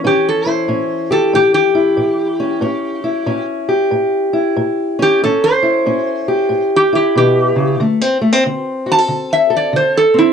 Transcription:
0.00 2.63 E3 medium
0.00 0.46 E4 medium
0.04 0.64 A2 medium
0.04 0.68 C#4 medium
0.04 0.26 G4 medium
0.29 0.48 A4 medium
0.46 1.74 E4 medium
0.46 1.11 C5 medium
0.68 1.29 A2 medium
0.68 2.39 C#4 medium
1.11 2.64 G4 medium
1.11 1.33 A4 medium
1.33 1.94 A2 medium
1.33 1.53 G4 medium
1.54 3.45 G4 medium
1.75 3.03 E4 medium
1.97 2.58 A2 medium
2.40 2.62 C#4 medium
2.61 3.22 A2 medium
2.61 3.26 C#4 medium
3.04 4.32 E4 medium
3.26 3.87 A2 medium
3.26 4.98 C#4 medium
3.69 5.19 G4 medium
3.91 4.52 A2 medium
4.33 5.19 E4 medium
4.56 5.17 A2 medium
4.99 5.20 C#4 medium
4.99 5.23 G4 medium
5.23 5.83 A2 medium
5.23 5.85 C#4 medium
5.23 5.44 A4 medium
5.44 6.69 C5 loud
5.63 6.91 E4 medium
5.86 6.46 A2 medium
5.86 7.78 C#4 medium
6.28 7.78 G4 medium
6.49 7.10 A2 medium
6.76 6.94 G4 medium
6.93 7.78 E4 medium
6.93 7.16 G4 medium
7.15 7.55 B2 medium
7.15 7.80 G4 medium
7.56 7.79 C#3 medium
7.80 8.40 D3 medium
7.80 8.01 A3 medium
8.01 8.21 C4 medium
8.21 8.33 A3 medium
8.33 8.45 C4 soft
8.46 9.06 D3 medium
8.46 10.13 C4 medium
8.86 8.98 F#4 medium
8.92 9.32 A5 loud
8.98 9.49 A4 medium
9.08 9.69 D3 medium
9.33 9.53 E5 medium
9.50 10.33 A4 medium
9.57 9.76 D5 medium
9.73 10.33 D3 medium
9.73 9.96 C5 medium
9.97 10.17 A4 medium
10.14 10.33 C4 medium
10.18 10.33 E4 medium

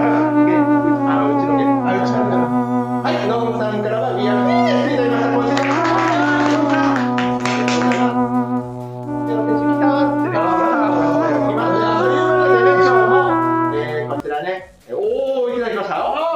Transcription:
0.00 10.59 B2 soft
0.00 0.20 D4 medium
0.20 0.32 D#4 medium
0.32 0.45 D4 medium
0.45 0.57 D#4 medium
0.57 1.02 D4 medium
1.00 1.82 C#4 medium
1.80 3.77 B3 medium
4.16 4.90 B3 medium
4.88 4.97 D4 medium
4.96 5.78 C#4 medium
5.77 6.17 E4 medium
6.16 6.58 D4 medium
6.57 6.99 C#4 medium
6.98 7.39 B3 medium
7.39 8.74 B3 medium
9.05 10.28 D4 medium
10.26 10.34 F#4 medium
10.33 10.77 E4 medium
10.75 14.20 B2 soft
10.75 11.24 D4 medium
11.22 11.32 E4 medium
11.31 11.42 D4 medium
11.41 11.52 C#4 medium
11.50 11.60 D4 medium
11.59 12.03 E4 medium
12.02 13.30 F#4 medium
13.28 13.83 E4 medium
14.08 14.20 D4 medium

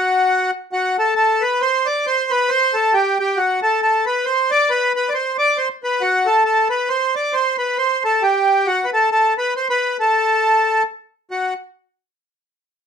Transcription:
0.00 0.51 F#4 medium
0.73 0.97 F#4 medium
0.99 1.14 A4 medium
1.16 1.42 A4 medium
1.41 1.62 B4 medium
1.61 1.87 C5 medium
1.86 2.06 D5 medium
2.07 2.32 C5 medium
2.31 2.50 B4 medium
2.49 2.75 C5 loud
2.74 2.94 A4 medium
2.94 3.18 G4 medium
3.20 3.38 G4 medium
3.37 3.60 F#4 medium
3.63 3.81 A4 medium
3.82 4.05 A4 medium
4.06 4.25 B4 medium
4.25 4.51 C5 medium
4.51 4.70 D5 medium
4.70 4.93 B4 medium
4.96 5.09 B4 medium
5.09 5.13 D5 medium
5.14 5.37 C5 medium
5.39 5.58 D5 medium
5.57 5.69 C5 medium
5.84 6.02 B4 medium
6.01 6.27 F#4 medium
6.26 6.43 A4 medium
6.45 6.68 A4 medium
6.70 6.89 B4 medium
6.89 7.15 C5 medium
7.16 7.34 D5 medium
7.33 7.56 C5 medium
7.58 7.78 B4 medium
7.78 8.03 C5 medium
8.05 8.23 A4 medium
8.22 8.67 G4 medium
8.67 8.85 F#4 medium
8.85 8.91 B4 medium
8.93 9.10 A4 medium
9.12 9.34 A4 medium
9.38 9.54 B4 medium
9.56 9.68 C5 medium
9.70 9.97 B4 medium
10.00 10.83 A4 medium
11.31 11.54 F#4 medium

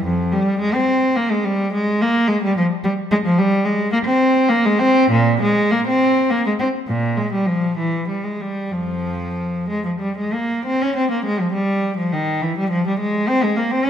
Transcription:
0.05 0.32 F2 medium
0.32 0.60 G3 medium
0.60 0.73 G#3 medium
0.74 1.16 C4 medium
1.16 1.30 A#3 medium
1.31 1.45 G#3 medium
1.45 1.73 G3 medium
1.73 2.00 G#3 medium
2.01 2.29 A#3 medium
2.28 2.42 G#3 medium
2.43 2.56 G3 medium
2.57 2.65 F3 medium
2.84 2.92 G3 medium
3.11 3.17 G#3 medium
3.25 3.38 F3 medium
3.38 3.65 G3 loud
3.65 3.93 G#3 medium
3.92 3.98 A#3 medium
4.06 4.49 C4 medium
4.49 4.65 A#3 medium
4.65 4.81 G#3 medium
4.79 5.11 C4 loud
5.11 5.41 A#2 medium
5.42 5.71 G#3 medium
5.71 5.86 A#3 medium
5.87 6.30 C4 medium
6.30 6.45 A#3 medium
6.47 6.52 G#3 medium
6.59 6.67 C4 medium
6.88 7.18 A#2 medium
7.17 7.33 G#3 medium
7.33 7.48 G3 medium
7.46 7.78 F3 medium
7.78 8.09 E3 medium
8.08 8.24 G3 medium
8.24 8.40 G#3 medium
8.41 8.73 G3 medium
8.72 9.65 F2 soft
8.72 9.69 F3 medium
9.69 9.84 G#3 medium
9.85 9.91 F3 medium
10.00 10.16 G3 medium
10.18 10.33 G#3 medium
10.33 10.65 A#3 medium
10.65 10.79 C4 medium
10.82 10.95 C#4 medium
10.96 11.10 C4 medium
11.11 11.24 A#3 medium
11.25 11.39 G#3 medium
11.40 11.54 F3 medium
11.53 11.96 G3 medium
11.97 12.12 F3 medium
12.13 12.42 D#3 medium
12.42 12.57 E3 medium
12.58 12.72 G3 medium
12.70 12.85 F3 medium
12.87 13.01 G3 medium
13.00 13.28 G#3 medium
13.28 13.43 C4 loud
13.43 13.58 G#3 medium
13.56 13.72 A#3 medium
13.71 13.86 C4 medium
13.85 13.89 C#4 medium

